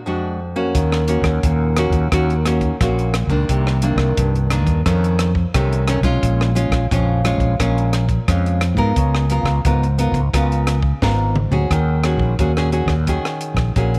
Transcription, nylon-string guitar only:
0.06 0.72 F2 soft
0.06 0.39 G#3 medium
0.06 0.39 D4 medium
0.06 0.39 F#4 medium
0.56 1.03 A#3 medium
0.56 1.03 C#4 medium
0.56 1.03 F#4 medium
0.75 1.40 D#3 medium
1.08 1.72 A#3 medium
1.08 1.72 C#4 medium
1.08 1.72 F#4 medium
1.44 2.09 A#2 medium
1.77 2.06 A#3 medium
1.77 2.07 C#4 medium
1.77 2.07 F#4 medium
2.12 2.77 D#3 medium
2.12 2.33 A#3 medium
2.12 2.33 C#4 medium
2.12 2.33 F#4 medium
2.46 2.75 A#3 medium
2.46 2.75 C#4 soft
2.46 2.75 F#4 medium
2.81 3.46 A#2 medium
2.81 3.13 A#3 medium
2.81 3.13 C#4 soft
2.81 3.13 F#4 medium
3.30 3.77 D#3 medium
3.30 3.77 A#3 medium
3.30 3.77 D4 medium
3.49 4.14 C3 medium
3.82 4.46 D#3 medium
3.82 4.46 A#3 medium
3.82 4.46 D4 medium
4.18 4.83 G2 medium
4.50 4.80 D#3 medium
4.50 4.80 A#3 medium
4.50 4.80 D4 medium
4.86 5.51 F2 medium
4.86 5.30 D#3 medium
4.86 5.30 A3 medium
4.86 5.30 C#4 medium
5.54 6.19 C3 medium
5.54 5.83 D#3 medium
5.54 5.83 A3 medium
5.54 5.84 C#4 medium
5.87 5.98 D#3 medium
5.87 5.98 A3 medium
5.87 5.99 C#4 medium
6.03 6.50 G#3 medium
6.03 6.51 C#4 medium
6.03 6.51 F4 medium
6.23 6.88 A#2 medium
6.55 6.85 G#3 medium
6.55 6.85 C#4 medium
6.55 6.85 F4 medium
6.91 7.56 F2 medium
6.91 7.20 G#3 medium
6.91 7.20 C#4 medium
6.91 7.20 F4 medium
7.24 7.54 G#3 medium
7.24 7.54 C#4 medium
7.24 7.54 F4 medium
7.59 8.25 A#2 medium
7.59 8.04 G#3 medium
7.59 8.04 C#4 medium
7.59 8.04 F4 medium
8.28 8.93 F2 medium
8.28 8.60 G#3 medium
8.28 8.60 C#4 medium
8.28 8.61 F4 medium
8.77 9.24 B3 medium
8.77 9.24 F4 medium
8.77 9.25 A#4 medium
8.97 9.62 C#3 medium
9.31 9.59 B3 medium
9.31 9.60 F4 medium
9.31 9.60 A#4 medium
9.66 10.30 G#2 soft
9.66 9.85 B3 soft
9.66 9.86 F4 medium
9.66 9.86 A#4 medium
9.98 10.19 B3 medium
9.98 10.19 F4 medium
9.98 10.19 A#4 medium
10.34 10.99 C#3 soft
10.34 10.78 B3 medium
10.34 10.78 F4 medium
10.34 10.78 A#4 medium
11.02 11.67 G#2 medium
11.02 11.34 B3 medium
11.02 11.34 F4 soft
11.02 11.34 A#4 medium
11.52 11.98 C#4 medium
11.52 11.98 F#4 medium
11.52 11.99 G#4 medium
11.71 12.36 D#3 medium
12.04 12.33 C#4 soft
12.04 12.33 F#4 medium
12.04 12.33 G#4 medium
12.39 13.04 A#2 soft
12.39 12.51 C#4 soft
12.39 12.51 F#4 soft
12.39 12.51 G#4 medium
12.57 12.68 C#4 medium
12.57 12.68 F#4 medium
12.57 12.68 G#4 medium
12.72 12.93 C#4 soft
12.72 12.93 F#4 medium
12.72 12.93 G#4 medium
13.08 13.73 D#3 medium
13.08 13.71 C#4 medium
13.08 13.71 F#4 soft
13.08 13.71 G#4 medium
13.76 13.98 A#2 medium
13.76 13.98 C#4 medium
13.76 13.98 F#4 soft
13.76 13.98 G#4 medium

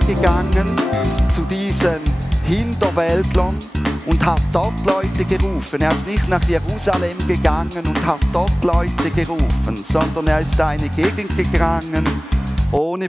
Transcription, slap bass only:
0.01 0.22 C2 loud
0.27 0.48 D2 loud
0.53 0.74 F2 loud
0.92 1.02 G2 loud
1.04 1.16 A1 medium
1.18 1.28 A#1 medium
1.29 1.51 C2 medium
1.70 1.91 C2 medium
2.06 2.28 F1 medium
2.32 2.53 G1 medium
2.58 2.79 F1 medium
2.83 2.95 F2 medium
3.09 3.21 D2 medium
3.23 3.33 C2 medium
3.35 3.56 D2 loud
3.75 3.96 D2 medium
4.12 4.33 C2 medium
4.37 4.58 G1 loud
4.63 4.84 A1 medium
5.03 5.12 A#1 medium
5.14 5.26 A1 medium
5.29 5.38 A#1 medium
5.40 5.61 C2 loud
5.80 6.01 C2 loud
6.17 6.38 F1 loud
6.42 6.64 G1 medium
6.68 6.89 F1 loud
6.94 7.06 F2 medium
7.19 7.31 D2 medium
7.34 7.43 C2 medium
7.45 7.66 D2 loud
7.85 8.06 D2 medium
8.22 8.43 C2 medium
8.48 8.59 G1 medium
8.73 8.85 A1 medium
8.87 8.97 A#1 medium
8.98 9.10 G2 loud
9.13 9.22 G1 medium
9.39 9.50 A#1 medium
9.50 9.71 C2 loud
9.90 10.11 C2 medium
10.27 10.48 F1 medium
10.53 10.74 G1 medium
10.78 10.99 F1 medium
11.04 11.16 F2 loud
11.30 11.41 D2 medium
11.44 11.53 C2 medium
11.55 11.76 D2 loud
11.95 12.16 D2 medium
12.32 12.53 C2 medium
12.58 12.77 G1 medium

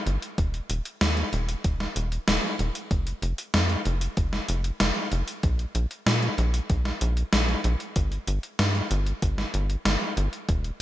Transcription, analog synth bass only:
0.06 0.18 G1 medium
0.38 0.61 D#1 loud
0.69 0.81 D#1 medium
1.01 1.24 D#2 medium
1.33 1.55 D#1 loud
1.65 1.87 D#1 medium
1.96 2.18 D#1 loud
2.28 2.39 D#1 medium
2.59 2.70 D#1 medium
2.91 3.13 F1 loud
3.22 3.34 F1 medium
3.54 3.76 F2 medium
3.86 4.08 F1 loud
4.17 4.40 F1 medium
4.49 4.71 F1 loud
4.80 4.92 F1 medium
5.12 5.23 F1 medium
5.44 5.66 A#1 loud
5.75 5.86 A#1 medium
6.06 6.29 A#2 medium
6.38 6.61 A#1 loud
6.70 6.92 A#1 medium
7.01 7.24 A#1 loud
7.33 7.55 A#1 medium
7.64 7.76 A#1 loud
7.96 8.18 G1 loud
8.27 8.39 G1 medium
8.59 8.82 G2 medium
8.91 9.13 G1 loud
9.22 9.45 G1 medium
9.54 9.76 G1 loud
9.85 9.97 G1 medium
10.17 10.28 G1 medium
10.49 10.71 D#1 medium

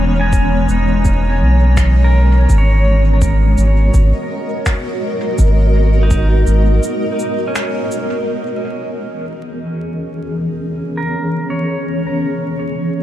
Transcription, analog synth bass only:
0.00 0.66 E1 loud
0.69 1.43 E1 loud
1.41 2.47 B1 medium
2.50 3.55 G#1 loud
3.58 3.90 G#1 medium
3.94 4.13 G#1 medium
5.39 6.44 G#1 loud
6.47 6.80 G#1 medium

